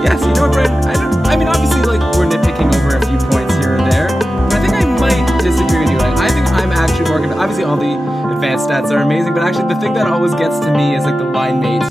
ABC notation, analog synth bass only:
X:1
M:4/4
L:1/16
Q:"Swing 16ths" 1/4=101
K:Ddor
V:1 name="Analog synth bass" clef=bass
D,, D,,4 z3 A,,, z D,,3 z D,, z | C,, C,,4 z8 C,, G,,, z | C,, C,,4 z3 G,,, z C,,4 z2 | z16 |
z16 |]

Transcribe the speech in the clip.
Yes, you know what, Brian? I don't. I mean, obviously, like we're nitpicking over a few points here or there, but I think I might disagree with you. Like, I think I'm actually more convinced. Obviously, all the advanced stats are amazing, but actually, the thing that always gets to me is like the line mates.